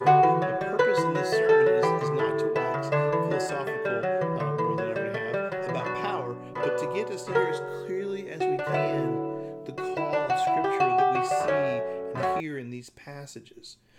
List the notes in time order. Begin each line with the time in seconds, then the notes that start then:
0.06 D3 F#4
0.23 E3
0.42 F#3
0.61 G3
0.79 F#3 B4
0.97 E3
1.15 F#3
1.32 A3
1.49 G3 A4
1.66 F#3
1.83 E3 G4
2.01 D3
2.19 A2
2.56 B2 E4
2.74 C#3
2.92 D3 D4
3.12 E3
3.31 F#3
3.49 G3
3.67 A3
3.85 G3
4.03 F#3
4.21 E3
4.40 D3
4.58 E3
4.78 F#3
4.96 G3
5.14 A3
5.34 G3
5.52 F#3
5.69 E3
5.79 B2 F#3
5.84 D4 F#4
6.55 B2 F#3
6.60 D4 B4
7.27 C#3 F#3
7.32 C#4 A#4
8.40 F#4
8.59 D4
8.67 D3 F#3
8.72 B3 E4
9.78 F#4
9.97 E4
10.13 D4
10.30 F#4
10.47 E4
10.64 G4
10.80 F#4
10.98 G4
11.15 F#4
11.31 D4
11.40 F#2 A3
11.48 C#4
12.15 F#2 A3
12.20 C#4 F#4